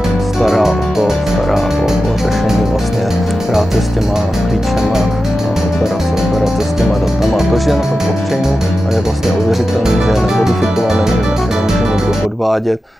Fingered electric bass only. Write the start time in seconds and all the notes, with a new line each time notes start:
0.04 G1
0.47 G2
0.64 D2
1.09 D2
1.27 G1
1.70 D2
1.88 A1
2.49 A#1
2.92 A#2
3.09 F2
3.54 F2
3.71 A#1
4.15 F2
4.32 A#1
4.94 A1
5.38 A2
5.56 E2
5.99 E2
6.17 A1
6.61 E2
6.77 B1
7.39 C#2
7.83 C#3
8.01 G2
8.44 C#2
8.62 F#2
9.05 D2
9.23 F#2
9.84 B1
10.28 B2
10.46 F#2
10.90 F#2
11.07 B1
11.52 F#2
11.69 G1